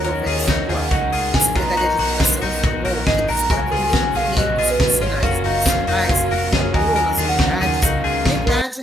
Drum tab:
HH |xoxoxoxo|xoxoxoxo|xoxoxoxo|xoxoxoxo|
SD |--o---o-|--o---o-|--o---o-|--o---o-|
BD |--o-o-oo|--o-o-o-|o-o-o-o-|o-o-o-oo|

HH |xoxoxoxo|
SD |--o---o-|
BD |--o-o-oo|